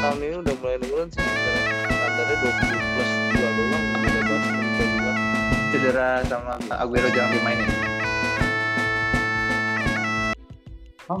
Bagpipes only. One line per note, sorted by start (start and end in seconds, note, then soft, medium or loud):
1.18 5.88 A2 medium
1.18 5.88 A3 medium
1.18 1.36 C#5 loud
1.36 1.67 D5 loud
1.67 1.71 E5 medium
1.71 1.85 C#5 medium
1.85 1.89 F#5 medium
1.89 2.08 E5 loud
2.08 2.58 F#5 loud
2.58 2.70 F#5 loud
2.58 2.62 G#5 loud
2.70 2.80 E5 medium
2.70 2.74 G#5 medium
2.80 3.31 D5 medium
3.31 4.04 C#5 medium
3.31 3.35 E5 medium
4.04 4.22 C#5 medium
4.04 4.08 E5 medium
4.22 4.26 F#5 medium
4.26 4.50 E5 medium
4.50 4.54 F#5 medium
4.54 4.62 E5 medium
4.62 4.99 D5 medium
4.99 5.16 F#5 medium
5.16 5.88 E5 medium
6.97 10.33 A2 medium
6.97 10.33 A3 medium
6.97 7.14 C#5 loud
7.14 7.32 E5 loud
7.32 7.60 D5 medium
7.60 7.65 E5 medium
7.65 7.83 C#5 medium
7.65 7.68 D5 medium
7.83 8.00 C#5 medium
7.83 7.86 E5 medium
8.00 8.37 B4 medium
8.00 8.04 E5 medium
8.37 9.77 A4 medium
8.37 8.40 C#5 medium
9.77 9.86 D5 medium
9.77 9.81 E5 medium
9.86 9.96 C#5 loud
9.96 10.04 F#5 medium
10.04 10.33 E5 loud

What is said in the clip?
tahun ini udah mulai nurun sih sebenarnya. Standarnya 20 plus 2 doang beda banget sama liga luar. Cedera sama Aguero jarang dimainin. Oh